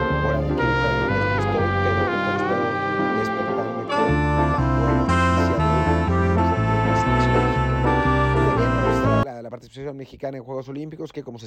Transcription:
Already playing: C5
0.10 D2 D3 F3 C4 D4 F4 G#4 C5 D5 F5
0.38 F4 G#4
0.49 C4 D4 F4 G4
0.60 C2 A#4
0.88 F4 G4
0.99 C4 D4 F4 G4
1.09 G1 G2 B3 G4 B4 G5
1.38 F4 G4 G#4
1.48 G#3 B3 F4 G#4
1.58 F#1 G4
1.87 F4 G#4
1.98 G#3 B3 F4 G#4
2.08 G2 C3 D#3 G3 D#4 F4 G4 C5 D#5
2.37 D#4 G4
2.48 G3 C4 D#4 F4
2.87 D#4 A#4
2.98 G3 C4 D#4 F4
3.08 A2 F3 A3 C4 C#4 A4 C5 F5
3.36 F4 G4
3.47 A3 C#4 F4 G4
3.87 D4 F4 A4 D5
3.97 A3 C#4 F4 A4
4.09 D2 D3
4.37 C4 D4 E4 F4 A4
4.58 C2 C4 E4 F4 C5
4.87 C4 D4 E4 F4 A4
5.07 F2 C4 E4 F4 C5
5.37 C4 D4 E4 F4 A4
5.57 D#2 A3 C4 F4 A4
5.86 E2 C4 D4 E4 F4 A4
6.07 F2 G3 C4 E4 G4
6.35 A3 C4 E4 F4 A4
6.57 A1
6.85 A3 C4 E4 F4 A4
7.06 B1 B2
7.34 B3 C4 D#4 F#4 A4
7.56 C2
7.84 B3 C4 D4 D#4 F#4 G4 A4 A#4 D5
8.05 C2 C3
8.34 A#3 C4 D4 E4 G4 A#4 D5
8.55 A#1 C4 E4 G4 C5
8.84 A#3 C4 E4 G4 A4
9.04 A1 A2 C#4 E4 G4 C#5

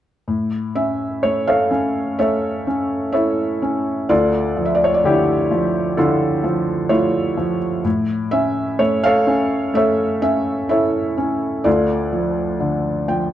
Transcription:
0.28 A2
0.75 C#4 E5
1.23 A3 C#5
1.47 A4 C#5 F5
1.71 C#4
2.19 A3 A4 C#5 E5
2.67 C#4
3.12 E4 A4 C#5 E5
3.62 C#4
4.09 D2 F4 A4 D5
4.56 F3
4.65 E5
4.75 D5
4.84 C#5
4.94 D5
5.04 D3 E4 G4
5.51 F3
5.97 D3 E4 F4 A4
6.44 F3
6.89 A3 E4 F4 C#5
7.37 F3
7.84 A2
8.31 C#4 E5
8.79 A3 C#5
9.04 A4 C#5 F5
9.27 C#4
9.74 A3 A4 C#5 E5
10.22 C#4 E5
10.69 E4 A4 C#5 E5
11.18 C#4
11.64 D2 F4 A4 D5
12.13 F3
12.60 D3
13.08 F3 G5

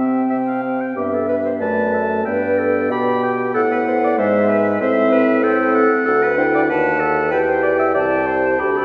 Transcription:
Already playing: C3 C4 E5 G5
0.30 C3 E5
0.47 F5
0.63 C4 G5
0.81 G5
0.96 G2 B3 G4 E5
1.14 A4
1.29 B4
1.46 C5
1.61 F#2 A3 B4 D5 A5
1.94 A4
2.25 G2 B3 B4 D5 G5
2.59 A4
2.91 B2 G4 G5 B5
3.23 G5
3.54 A2 A4 F#5
3.72 B4
3.88 C5
4.04 D5
4.18 G#2 G#3 C5 E5
4.49 B4
4.81 A2 C4 C5 E5
5.12 B4
5.43 C4 A4 C5 G5
5.75 F#5
6.06 D2 D4 A4 F#5
6.23 B4
6.38 E4 C5 G5
6.55 D5
6.69 D#2 F#4 B4 F#5 A5
7.00 A4
7.31 E2 G4 B4 G5
7.48 C5
7.63 D5
7.79 E5
7.95 C2 G4 D5 G5 A5
8.27 C5
8.60 D2 G4 B5
8.77 A4

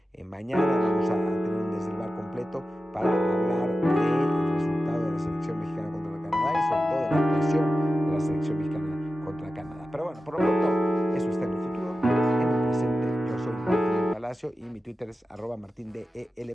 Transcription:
0.53 F#3 E4
0.58 G#4 A4
3.02 F#3 E4 G#4 A4
3.12 B4
3.83 E3 D4
3.87 F#4 G4
3.96 G#4
6.33 B5
6.55 G#5
6.72 E5
7.11 D#3 D4
7.15 F4 G4
10.38 F#3 E4
10.43 G#4 A4
12.03 B2 B3
12.08 D#4 G#4
12.16 A4
13.67 F#3 E4
13.72 G#4 A4

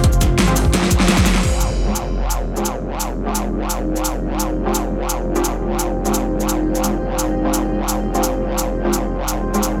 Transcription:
Already playing: F1 G#3 C4 F4 G4 C5 F5 C6
0.04 kick, closed hi-hat
0.12 shaker
0.21 kick, snare, closed hi-hat, shaker
0.39 G#1, snare, closed hi-hat
0.47 G#3 C4 F4 G4, shaker
0.56 open hi-hat, shaker
0.65 kick
0.73 F1, snare, closed hi-hat
0.82 snare
0.91 F1, kick, closed hi-hat, shaker
1.00 snare
1.08 F1, snare, closed hi-hat
1.17 kick, snare, shaker
1.26 snare, open hi-hat, shaker
1.34 snare
1.43 F1 D#4 F4 C5 F5 G5, crash, impact
1.61 G#3, shaker
1.78 C5
1.87 G#3 C4 F4 G4
1.96 shaker
2.30 shaker
2.57 G#3 C4 F4 G4, shaker
2.65 shaker
3.00 shaker
3.26 G#3 C4 F4 G4
3.35 shaker
3.70 shaker
3.96 shaker
4.05 shaker
4.40 shaker
4.66 G#3 C4 F4 G4
4.75 shaker
5.09 shaker
5.36 G#3 C4 F4 G4, shaker
5.44 shaker
5.79 shaker
6.05 G#3 C4 F4 G4, shaker
6.14 shaker
6.40 shaker
6.49 shaker
6.75 shaker
6.84 G#3 C4 F4 G4, shaker
7.01 F1 C6
7.19 shaker
7.45 G#3 C4 F4 G4
7.54 shaker
7.89 shaker
8.15 G#3 C4 F4 G4, shaker
8.23 shaker
8.58 shaker
8.85 G#3 C4 F4 G4
8.93 shaker
9.28 shaker
9.54 G#3 C4 F4 G4, shaker
9.63 shaker

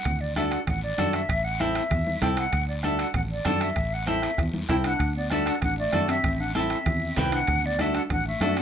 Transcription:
Already playing: F#5
0.05 D2, bombo low, bombo rim, low conga, high timbale, long guiro
0.21 D5
0.36 D4 F#4 A4 E5, bombo rim, high conga, high timbale, short guiro
0.51 F#5, bombo rim, high timbale, short guiro
0.67 A1 F#5, bombo low, bombo rim, low conga, high timbale, long guiro
0.83 D5
0.98 F#2 D4 F#4 A4, bombo rim, high conga, low conga, high timbale, short guiro
1.13 E5, bombo rim, high timbale, short guiro
1.29 A1, bombo low, bombo rim, high timbale, long guiro
1.44 F#5
1.59 C4 E4 A4 E5, bombo rim, high conga, high timbale, short guiro
1.75 bombo rim, high timbale, short guiro
1.91 E2, bombo low, bombo rim, low conga, high timbale, long guiro
2.07 high conga
2.22 C2 C4 E4 A4 G5, bombo low, bombo rim, high conga, high timbale, low timbale, short guiro
2.37 F#5, bombo rim, high timbale, short guiro
2.52 D2, bombo low, bombo rim, high timbale, long guiro
2.68 D5
2.83 D4 F#4 A4 E5, bombo rim, high conga, high timbale, short guiro
2.99 F#5, bombo rim, high timbale, short guiro
3.14 A1 F#5, bombo low, bombo rim, low conga, high timbale, long guiro
3.31 D5
3.45 F#2 D4 F#4 A4, bombo rim, high conga, low conga, high timbale, low timbale, short guiro
3.61 E5, bombo rim, high timbale, short guiro
3.76 A1, bombo low, bombo rim, high timbale, long guiro
3.94 F#5
4.06 C4 E4 A4 E5, bombo rim, high conga, high timbale, short guiro
4.22 bombo rim, high timbale, short guiro
4.38 E2, bombo low, bombo rim, low conga, high timbale, long guiro
4.54 high conga
4.69 C2 C4 E4 A4 G5, bombo low, bombo rim, high conga, high timbale, low timbale, short guiro
4.84 D4 F#5, bombo rim, high timbale, short guiro
4.99 D2, bombo low, bombo rim, high timbale, long guiro
5.16 B3 D5
5.30 A3 D4 F#4 A4 E5, bombo rim, high conga, high timbale, short guiro
5.46 D4 F#5, bombo rim, high timbale, short guiro
5.62 A1 D4 F#5, bombo low, bombo rim, low conga, high timbale, long guiro
5.79 A3 D5
5.93 F#2 D4 F#4 A4, bombo rim, high conga, low conga, high timbale, short guiro
6.08 C4 E5, bombo rim, high timbale, short guiro
6.24 A1, bombo low, bombo rim, low conga, high timbale, long guiro
6.40 D4 F#5
6.55 C4 E4 A4 E5, bombo rim, high conga, high timbale, short guiro
6.70 bombo rim, high timbale, short guiro
6.86 E2, bombo low, bombo rim, low conga, high timbale, long guiro
7.17 C2 C4 E4 B4 G5, bombo low, bombo rim, high conga, low conga, high timbale, low timbale, short guiro
7.32 D4 F#5, bombo rim, high timbale, short guiro
7.47 D2, bombo low, bombo rim, low conga, high timbale, long guiro
7.64 B3 D5
7.79 A3 D4 F#4 A4 E5, bombo rim, high conga, high timbale, short guiro
7.94 D4 F#5, bombo rim, high timbale, short guiro
8.10 A1 D4 F#5, bombo low, bombo rim, low conga, high timbale, long guiro
8.27 A3 E5
8.40 F#2 D4 F#4 A4, bombo rim, high conga, high timbale, low timbale, short guiro
8.56 C4, bombo rim, high timbale, short guiro

